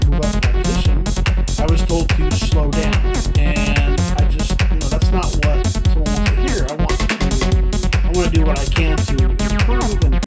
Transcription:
0.02 kick, closed hi-hat
0.12 analog synth bass F#1, acid bass F3
0.23 analog synth bass F#1, acid bass G#3, open hi-hat
0.33 analog synth bass F#1, acid bass G#3, closed hi-hat
0.43 acid bass A3, kick, clap, closed hi-hat
0.54 analog synth bass F#1, acid bass F#4
0.64 analog synth bass F#1, acid bass F3, open hi-hat
0.75 analog synth bass F#1, acid bass F#3, closed hi-hat
0.85 acid bass F#3, kick, closed hi-hat
0.96 analog synth bass F#1
1.06 analog synth bass F#1, acid bass G#3, open hi-hat
1.16 analog synth bass F#1, acid bass F#3, closed hi-hat
1.27 acid bass F#3, kick, clap, closed hi-hat
1.37 analog synth bass F#1, acid bass F#3
1.48 analog synth bass F#1, open hi-hat
1.58 analog synth bass F#1, acid bass A3, closed hi-hat
1.69 acid bass F#3, kick, closed hi-hat
1.79 analog synth bass F#1, acid bass F#3
1.89 analog synth bass F#1, open hi-hat
2.00 analog synth bass F#1, closed hi-hat
2.10 acid bass F#3, kick, clap, closed hi-hat
2.21 analog synth bass F#1, acid bass F#4
2.31 analog synth bass F#2, acid bass A3, open hi-hat
2.41 analog synth bass F#1, acid bass A3, closed hi-hat
2.52 acid bass F#3, kick, closed hi-hat
2.62 analog synth bass F#1
2.73 analog synth bass F#1, acid bass G#3, open hi-hat
2.83 analog synth bass F#1, acid bass G#3, closed hi-hat
2.94 acid bass F#3, kick, clap, closed hi-hat
3.04 analog synth bass F#1, acid bass F#4
3.14 analog synth bass F#1, acid bass G#3, open hi-hat
3.25 analog synth bass F#1, closed hi-hat
3.35 kick, closed hi-hat
3.46 analog synth bass F#1, acid bass F3
3.56 analog synth bass F#1, acid bass G#3, open hi-hat
3.66 analog synth bass F#1, acid bass G#3, closed hi-hat
3.77 acid bass A3, kick, clap, closed hi-hat
3.87 analog synth bass F#1, acid bass F#4
3.98 analog synth bass F#2, acid bass F3, open hi-hat
4.08 analog synth bass F#1, acid bass F#3, closed hi-hat
4.18 acid bass F#3, kick, closed hi-hat
4.29 analog synth bass F#1
4.39 analog synth bass F#1, acid bass G#3, open hi-hat
4.50 analog synth bass F#1, acid bass F#3, closed hi-hat
4.60 acid bass F#3, kick, clap, closed hi-hat
4.71 analog synth bass F#1, acid bass F#3
4.81 analog synth bass F#1, open hi-hat
4.91 analog synth bass F#1, acid bass A3, closed hi-hat
5.02 acid bass F#3, kick, closed hi-hat
5.12 analog synth bass F#1, acid bass F#3
5.23 analog synth bass F#1, open hi-hat
5.33 analog synth bass F#1, closed hi-hat
5.43 acid bass F#3, kick, clap, closed hi-hat
5.54 analog synth bass F#1, acid bass F#4
5.64 analog synth bass F#2, acid bass A3, open hi-hat
5.75 analog synth bass F#1, acid bass A3, closed hi-hat
5.85 acid bass F#3, kick, closed hi-hat
5.96 analog synth bass F#1
6.06 analog synth bass F#1, acid bass G#3, open hi-hat
6.16 analog synth bass F#1, acid bass G#3, closed hi-hat
6.27 acid bass F#3, kick, clap, closed hi-hat
6.37 analog synth bass F#1, acid bass F#4
6.48 analog synth bass F#1, acid bass G#3, open hi-hat
6.58 analog synth bass F#1, closed hi-hat
6.69 closed hi-hat
6.79 analog synth bass F#1, acid bass F3
6.89 analog synth bass F#1, acid bass F#4, snare, open hi-hat
7.00 analog synth bass F#1, acid bass A3, snare, closed hi-hat
7.10 acid bass A3, snare, clap, closed hi-hat
7.21 analog synth bass F#1, acid bass F#3, snare
7.31 analog synth bass F#1, acid bass G#3, open hi-hat
7.41 analog synth bass F#1, acid bass F#3, snare, closed hi-hat
7.52 acid bass F#3, kick, closed hi-hat
7.62 analog synth bass F#1
7.73 analog synth bass F#1, acid bass G#3, open hi-hat
7.83 analog synth bass F#1, acid bass F#3, closed hi-hat
7.93 acid bass F#3, kick, clap, closed hi-hat
8.04 analog synth bass F#1, acid bass F#3
8.14 analog synth bass F#1, open hi-hat
8.25 analog synth bass F#1, acid bass A3, closed hi-hat
8.35 acid bass F#3, kick, closed hi-hat
8.46 analog synth bass F#1, acid bass F#3
8.56 analog synth bass F#1, open hi-hat
8.66 analog synth bass F#1, closed hi-hat
8.77 acid bass F#3, kick, clap, closed hi-hat
8.87 analog synth bass F#1, acid bass F#4
8.98 analog synth bass F#2, acid bass A3, open hi-hat
9.08 analog synth bass F#1, acid bass A3, closed hi-hat
9.19 acid bass F#3, kick, closed hi-hat
9.29 analog synth bass F#1
9.39 analog synth bass F#1, acid bass G#3, open hi-hat
9.50 analog synth bass F#1, acid bass G#3, closed hi-hat
9.60 acid bass F#3, kick, clap, closed hi-hat
9.71 analog synth bass F#1, acid bass F#4
9.81 analog synth bass F#1, acid bass G#3, open hi-hat
9.91 analog synth bass F#1, closed hi-hat
10.02 kick, closed hi-hat
10.12 analog synth bass F#1, acid bass F3

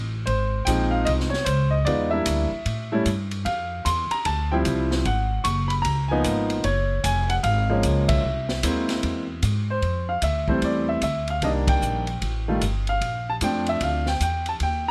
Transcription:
Already playing: upright bass A1
0.26 upright bass G#1, grand piano C5, kick, ride
0.65 upright bass A#1, grand piano F3 G#3 C4 D#4 G5, kick, hi-hat pedal, ride
0.91 grand piano F5
1.05 upright bass C2, grand piano D#5, kick, ride
1.20 snare
1.30 grand piano C#5, snare
1.45 upright bass C#2, grand piano C5, kick, hi-hat pedal, ride
1.71 grand piano D#5
1.85 upright bass E2, grand piano G#3 B3 D#4 F4 D5, kick, ride
2.11 grand piano G3 A#3 D4 E4 E5
2.26 upright bass D2, kick, hi-hat pedal, ride
2.51 muted upright bass stroke
2.65 upright bass A2, kick, ride
2.92 grand piano G3 A3 C#4 E4
3.06 upright bass G2, kick, hi-hat pedal, ride
3.31 ride
3.45 upright bass F2, grand piano F5, kick, ride
3.85 upright bass E2, grand piano C6, kick, hi-hat pedal, ride
4.11 grand piano A#5, muted upright bass stroke, ride
4.25 upright bass D2, grand piano A5, kick, ride
4.51 grand piano F3 G3 C4 E4 G5
4.65 upright bass C2, kick, hi-hat pedal, ride
4.91 snare
5.05 upright bass G#1, grand piano F#5, kick, ride
5.44 upright bass F#1, grand piano C#6, kick, hi-hat pedal, ride
5.68 grand piano B5, ride
5.82 upright bass C#2, grand piano A#5, kick, ride
6.08 grand piano F3 A#3 B3 D#4 G#5
6.24 upright bass G#1, kick, hi-hat pedal, ride
6.50 ride
6.64 upright bass F#1, grand piano C#5, kick, ride
7.04 upright bass F1, grand piano G#5, kick, hi-hat pedal, ride
7.30 grand piano F#5, ride
7.43 upright bass G#1, grand piano F5, kick, ride
7.69 grand piano F3 G#3 A#3 C#4
7.83 upright bass C#2, kick, hi-hat pedal, ride
8.08 grand piano E5, kick, ride
8.23 upright bass C2
8.49 snare
8.63 upright bass D#2, grand piano G#3 A#3 C4 E4, kick, hi-hat pedal, ride
8.89 snare, ride
9.03 upright bass E2, kick, ride
9.43 upright bass G#2, kick, hi-hat pedal, ride
9.70 grand piano C5
9.82 upright bass F2, kick, ride
10.09 grand piano F5
10.22 upright bass D2, grand piano E5, kick, hi-hat pedal, ride
10.48 grand piano E3 G3 A3 C4 C5, kick
10.62 upright bass E2, grand piano D5, kick, ride
10.89 grand piano E5
11.02 upright bass D2, grand piano E5, kick, hi-hat pedal, ride
11.28 grand piano F5, ride
11.42 upright bass C2, grand piano D#3 G3 A#3 D4 D#5, kick, ride
11.68 grand piano G5, kick, ride
11.81 upright bass A#1, hi-hat pedal
12.07 ride
12.22 upright bass A1, kick, ride
12.48 grand piano D#3 G3 A3 F4
12.61 upright bass G1, kick, hi-hat pedal, ride
12.87 grand piano F5, ride
13.01 upright bass A#1, kick, ride
13.30 grand piano A5
13.41 upright bass F2, grand piano F3 A3 C4 D4 G5, kick, hi-hat pedal, ride
13.66 grand piano E5, ride
13.81 upright bass D2, grand piano F5, kick, ride
14.06 grand piano G5, snare
14.20 upright bass E2, grand piano G5, kick, hi-hat pedal, ride
14.46 grand piano A5, ride
14.60 upright bass D#2, grand piano G5, kick, ride

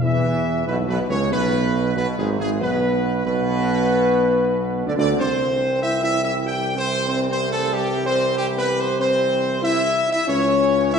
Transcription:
0.00 tuba E2, timpani E2, trombone section E3, french horn section E4, trumpet section E5
0.66 tuba B1, trombone section B2, french horn section B3, trumpet section B4
0.88 tuba B1, trombone section B2, french horn section B3, trumpet section B4
1.09 tuba C#2, trombone section C#3, french horn section C#4, trumpet section C#5
1.31 tuba B1, trombone section B2, french horn section B3, trumpet section B4
1.95 tuba B1, trombone section B2, french horn section B3, trumpet section B4
2.18 tuba G#1, trombone section G#2, french horn section G#3, trumpet section G#4
2.39 tuba G#1, trombone section G#2, french horn section G#3, trumpet section G#4
2.61 tuba B1, trombone section B2, french horn section B3, trumpet section B4
3.26 tuba B1, trombone section B2, french horn section B3, trumpet section B4
4.86 tuba D2, trombone section D3, french horn section D4, trumpet section D5
4.97 tuba D2, trombone section D3, french horn section D4, trumpet section D5
5.18 tuba C2, trombone section E3 G3, french horn section C4, trumpet section C5
5.81 french horn section E4, trumpet section E5
6.02 french horn section E4, trumpet section E5
6.24 french horn section E4, trumpet section E5
6.45 french horn section G4, trumpet section G5
6.75 french horn section C4, trumpet section C5
7.08 french horn section C4, trumpet section C5
7.30 french horn section C4, trumpet section C5
7.50 french horn section A3, trumpet section A4
7.72 french horn section G3, trumpet section G4
8.05 french horn section C4, trumpet section C5
8.36 french horn section G3, trumpet section G4
8.57 french horn section B3, trumpet section B4
8.79 french horn section C4, trumpet section C5
9.00 french horn section C4, trumpet section C5
9.62 french horn section E4, trumpet section E5
10.10 french horn section E4, trumpet section E5
10.27 tuba C#2, trombone section C#3 E3, french horn section C#4, trumpet section C#5
10.92 french horn section E4, trumpet section E5

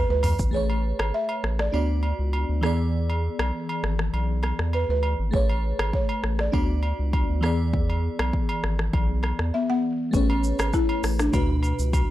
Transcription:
Already playing: fm electric piano E3 B3 G#4 D5, marimba G#4
0.09 analog synth bass D2, marimba B4
0.23 mid tom, open hi-hat, high agogo, shaker
0.39 analog synth bass G#1, kick, shaker
0.51 analog synth bass A1, fm electric piano A3 G#4 B4, marimba C#5
0.56 fm electric piano C#5
0.70 high agogo
0.99 analog synth bass G#1, cross-stick, high agogo
1.14 marimba E5
1.29 high agogo
1.44 analog synth bass A1, cross-stick
1.59 marimba D5, cross-stick
1.72 analog synth bass D2, fm electric piano B3 D4 F#4 D5, high agogo
2.03 high agogo
2.19 analog synth bass C#2
2.33 high agogo
2.49 analog synth bass D2
2.61 analog synth bass E2, fm electric piano E3 B3 G#4, cross-stick, high agogo
2.66 fm electric piano D5
3.10 high agogo
3.39 analog synth bass B1, cross-stick, high agogo
3.69 high agogo
3.83 analog synth bass G#1, cross-stick
3.99 cross-stick
4.13 analog synth bass B1, high agogo
4.43 cross-stick, high agogo
4.59 analog synth bass E2, cross-stick
4.73 marimba B4, high agogo
4.89 analog synth bass D2, marimba B4
5.03 high agogo
5.19 analog synth bass G#1
5.31 analog synth bass A1, fm electric piano A3 G#4 B4, kick
5.35 marimba C#5, fm electric piano C#5
5.49 high agogo
5.79 analog synth bass G#1, cross-stick, high agogo
5.93 marimba C#5, kick
6.09 high agogo
6.24 analog synth bass A1, cross-stick
6.39 marimba D5, cross-stick
6.52 analog synth bass D2, fm electric piano B3 D4 F#4 D5, kick, high agogo
6.83 high agogo
6.99 analog synth bass C#2
7.13 kick, high agogo
7.29 analog synth bass D2
7.41 analog synth bass E2, fm electric piano E3 B3 G#4, cross-stick, high agogo
7.46 fm electric piano D5
7.73 kick
7.90 high agogo
8.19 analog synth bass B1, cross-stick, high agogo
8.33 kick
8.49 high agogo
8.63 analog synth bass G#1, cross-stick
8.79 cross-stick
8.93 analog synth bass B1, kick, high agogo
9.23 cross-stick, high agogo
9.39 analog synth bass E2, cross-stick
9.54 marimba B3 E5
9.70 marimba B3 F#5
10.11 analog synth bass A1, fm electric piano A3 G#4 B4, marimba C#4, kick, shaker
10.16 fm electric piano C#5
10.30 high agogo
10.44 shaker
10.59 analog synth bass G#1, cross-stick, high agogo, shaker
10.73 marimba E4, kick, low woodblock, shaker
10.89 high agogo
11.03 analog synth bass A1, cross-stick, open hi-hat, shaker
11.19 marimba D4, cross-stick, shaker
11.32 analog synth bass D2, fm electric piano B2 D4 F#4 B4, kick, high agogo, shaker
11.63 high agogo, shaker
11.79 analog synth bass C#2, shaker
11.93 kick, high agogo, shaker

